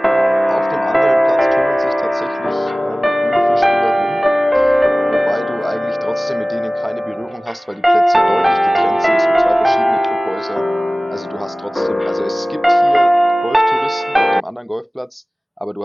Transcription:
<<
  \new Staff \with { instrumentName = "Grand piano" } { \time 4/4 \key bes \lydian \tempo 4 = 100 <e' g' c'' e''>4~ <e' g' c'' e''>16 r16 <e' g' c'' e''>8. <e' g' c'' d''>4. r16 | r4 <d' d''>8 <f' f''>8 <g' g''>4 <d' d''>8 <c' c''>8 | <d' d''>8 <d' d''>4. r2 | r4 <f' f''>8 <a' a''>8 <g' g''>8 <f' f''>8 <e' e''>8 <f' f''>8 |
<g' g''>4. r2 r8 | r4 <f' f''>8 <f' f''>4 <a' a''>4 <g' g''>8 | }
  \new Staff \with { instrumentName = "Grand piano" } { \clef bass \time 4/4 \key bes \lydian <c, g,>1 | <bes, d g>4. <bes, d g>8 r2 | <bes, d g>4. r2 r8 | r4. <f, c g>8 r2 |
r4. <f, c g>2 <g, f bes>8~ | <g, f bes>4 r2 r8 <g, f bes>8 | }
>>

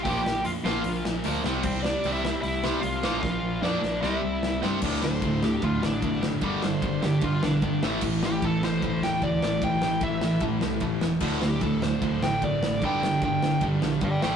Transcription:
<<
  \new Staff \with { instrumentName = "Lead electric guitar" } { \time 4/4 \key d \minor \tempo 4 = 150 <g' g''>4 <f' f''>8 <f' f''>4 r4. | <c' c''>8 <d' d''>8. <e' e''>8. <e' e''>4 <f' f''>4 | <f' f''>4 <d' d''>4 <e' e''>4. r8 | r8 c''4 g'8 f'8 d'4 r8 |
r8 c''4 g'8 f'8 d'4 r8 | r8 g'8 a'8 c''4 g''8 d''4 | g''4 e''4 r2 | r8 g'8 a'8 c''4 g''8 d''4 |
g''4 g''4 r4 <d'' g''>8 <d'' g''>8 | }
  \new Staff \with { instrumentName = "Distorted electric guitar" } { \clef bass \time 4/4 \key d \minor <bes, f bes>2 <bes, f bes>4. <c g c'>8~ | <c g c'>4. <c g c'>2 <bes, f bes>8~ | <bes, f bes>4. <bes, f bes>8 <c g c'>2 | <d, a, d>2 <d, a, d>2 |
<g, d g>2 <g, d g>4. <a, e a>8~ | <a, e a>4. <a, e a>2 <a, e a>8~ | <a, e a>4. <a, e a>2 r8 | <d, a, d>2 <d, a, d>2 |
<g, d g>2 <g, d g>4. <a, e a>8 | }
  \new Staff \with { instrumentName = "Distorted electric guitar" } { \clef bass \time 4/4 \key d \minor <bes, f bes>8 r4 <bes, f bes>8 r4 <bes, f bes>8 <c g c'>8 | r4 <c g c'>8 r4 <c g c'>8 r8 <bes, f bes>8 | r4 <bes, f bes>8 r8 <c g c'>8 r4 <c g c'>8 | <d, a, d>8 <d, a,>8 <d, a,>8 <d, a,>8 <d, a,>8 <d, a,>8 <d, a,>8 <d, a,>8 |
<g, d g>8 <g, d>8 <g, d>8 <g, d>8 <g, d>8 <g, d>8 <g, d>8 <a, e a>8 | <a, e>8 <a, e>8 <a, e>8 <a, e>8 <a, e>8 <a, e>8 <a, e>8 <a, e>8 | <a, e>8 <a, e>8 <a, e>8 <a, e>8 <a, e>8 <a, e>8 <a, e>8 <a, e>8 | <d, a, d>8 <d, a,>8 <d, a,>8 <d, a,>8 <d, a,>8 <d, a,>8 <d, a,>8 <d, a,>8 |
<g, d g>8 <g, d>8 <g, d>8 <g, d>8 <g, d>8 <g, d>8 <g, d>8 <a, e a>8 | }
  \new Staff \with { instrumentName = "Tine electric piano" } { \clef bass \time 4/4 \key d \minor bes,,8 bes,,8 f,8 bes,,8 bes,,8 bes,,8 d,8 c,8 | c,4 c,4 c,4 c,8 bes,,8 | bes,,8 bes,,8 f,8 bes,,8 c,8 c,8 c,8 g,8 | d,8 d,8 d,4 d,8 a,,8 g,,8 fis,,8 |
g,,8 g,,8 g,,8 g,,8 g,8 bes,,8 g,8 a,,8 | a,,8 a,,8 a,,4 a,,8 e,,8 d,8 a,,8 | a,,8 a,,8 a,,8 a,,8 a,8 c,8 a,8 e,,8 | d,8 d,8 d,4 d,8 a,,8 g,,8 a,,8 |
g,,8 g,,8 g,,8 g,,8 g,8 bes,,8 g,8 a,,8 | }
  \new DrumStaff \with { instrumentName = "Drums" } \drummode { \time 4/4 <hho bd>8 sn8 hho8 sn8 hho8 sn8 hho8 sn8 | <cymc bd>8 sn8 hho8 sn8 hho8 sn8 hho8 sn8 | <bd sn>4 sn8 sn8 sn4 sn8 sn8 | <cymc bd>8 sn8 <bd cymr>8 sn8 <bd cymr>8 sn8 <bd cymr>8 sn8 |
<bd cymr>8 sn8 <bd cymr>8 sn8 <bd cymr>8 sn8 <bd cymr>8 sn8 | <cymc bd>8 sn8 <bd cymr>8 sn8 <bd cymr>8 sn8 <bd cymr>8 sn8 | <bd cymr>8 sn8 <bd cymr>8 sn8 <bd cymr>8 sn8 <bd cymr>8 sn8 | <cymc bd>8 sn8 <bd cymr>8 sn8 <bd cymr>8 sn8 <bd cymr>8 sn8 |
<bd cymr>8 sn8 <bd cymr>8 sn8 <bd cymr>8 sn8 <bd cymr>8 sn8 | }
>>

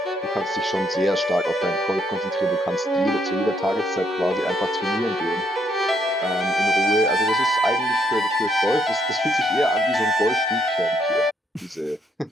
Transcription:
\new Staff \with { instrumentName = "Violin" } { \time 4/4 \key g \lydian \tempo 4 = 85 fis'16 g'16 a'8 b'16 cis''16 d''8 b'16 g'8 a'16 b'16 cis''8 b'16 | cis'16 g'16 fis'8 bes'16 g'16 fis'8 b'16 a'8 g'16 fis'16 a'8 b'16 | g'16 e''8 fis''16 g''4 a''16 b''8 g''16 a''8 b''16 a''16 | g''16 fis''16 e''8 g''16 fis''8 e''16 a''8 g''16 fis''16 e''8 d''8 | }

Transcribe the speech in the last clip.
du kannst dich schon sehr stark auf deinen Golf konzentrieren. Du kannst jede, zu jeder Tageszeit quasi einfach trainieren gehen. Ähm, in Ruhe. Also das ist eigentlich für, fürs Golf, das, das fühlt sich eher an wie so ein Golf-Bootcamp hier, diese,